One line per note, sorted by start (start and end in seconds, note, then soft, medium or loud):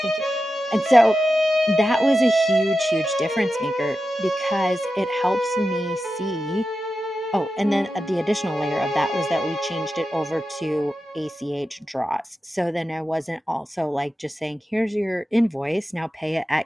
0.00 0.23 D#5 medium
0.22 0.82 C#5 medium
0.85 1.04 E5 medium
1.04 1.88 D#5 medium
1.88 2.79 E5 medium
2.79 3.03 D#5 medium
3.04 3.28 C#5 medium
3.29 3.52 A#4 medium
3.54 3.78 B4 medium
3.80 4.83 C#5 medium
4.84 6.02 B4 medium
6.04 7.63 A4 medium
7.64 7.89 C#4 medium
7.90 10.60 G#4 soft
7.90 11.22 C#5 medium